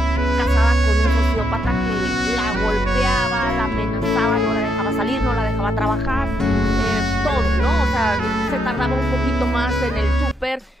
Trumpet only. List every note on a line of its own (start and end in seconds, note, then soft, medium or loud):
0.00 0.19 E4 loud
0.17 0.49 B4 loud
0.48 1.09 C#5 loud
1.07 1.36 E4 loud
1.36 1.67 E4 medium
1.66 2.58 F#4 loud
2.56 2.84 B4 loud
2.86 3.46 C#5 loud
3.44 3.88 E4 medium
4.03 4.35 E4 loud
4.33 4.65 G#4 loud
4.63 4.92 A4 medium
4.93 5.77 A4 medium
6.12 6.42 E4 medium
6.40 7.31 F#4 loud
7.29 7.61 C#5 loud
7.60 8.21 B4 loud
8.20 8.51 A4 loud
8.49 8.80 D#4 medium
8.79 9.67 E4 loud
9.68 9.92 B4 loud
9.91 9.99 D#5 medium
9.97 10.31 C#5 loud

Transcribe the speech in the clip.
casada con un sociópata que la golpeaba, la amenazaba, no la dejaba salir, no la dejaba trabajar, eh, todo, ¿no? O sea, se tardaba un poquito más en el súper,